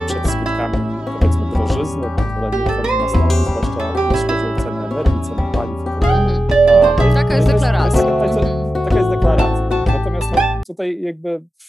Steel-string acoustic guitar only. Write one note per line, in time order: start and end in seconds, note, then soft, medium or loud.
0.00 0.22 A2 medium
0.00 1.54 G3 medium
0.00 0.25 C#4 medium
0.10 0.27 G4 medium
0.24 0.70 A2 medium
0.24 1.06 C#4 medium
0.73 1.19 A2 medium
1.07 1.22 C#4 medium
1.21 1.67 A2 medium
1.21 1.70 C#4 medium
1.55 3.45 G3 medium
1.69 2.15 A2 medium
1.69 2.21 C#4 medium
2.03 2.18 G4 medium
2.17 2.63 A2 medium
2.17 3.13 G4 medium
2.66 3.11 A2 medium
2.99 3.62 C#4 medium
3.13 3.59 A2 medium
3.13 3.30 E4 medium
3.30 3.94 G4 medium
3.46 5.37 G3 medium
3.63 4.07 A2 medium
3.63 4.09 C#4 medium
3.95 4.09 G4 medium
4.10 4.55 A2 medium
4.10 4.89 C#4 medium
4.57 5.03 A2 medium
4.91 5.04 C#4 medium
5.05 5.50 A2 medium
5.05 5.53 C#4 medium
5.38 6.02 G3 medium
5.54 5.99 A2 medium
5.54 6.00 C#4 medium
5.86 6.00 G4 medium
6.01 6.46 E2 medium
6.01 6.97 G#4 medium
6.49 6.94 E2 medium
6.82 7.46 D4 medium
6.98 7.43 E2 medium
6.98 7.78 G#4 medium
7.31 7.92 G#3 medium
7.46 7.91 E2 medium
7.46 7.92 D4 medium
7.79 7.93 G#4 medium
7.93 8.38 D3 medium
7.93 9.90 A3 medium
7.93 9.22 C4 medium
7.93 8.74 F#4 medium
8.43 8.87 D3 medium
8.75 8.90 F#4 medium
8.91 9.35 D3 medium
8.91 9.39 F#4 medium
9.24 9.85 C4 medium
9.39 9.83 D3 medium
9.39 9.69 F#4 medium
9.71 9.84 F#4 medium
9.86 10.31 A2 medium
9.86 10.63 G4 medium
10.33 10.63 A2 medium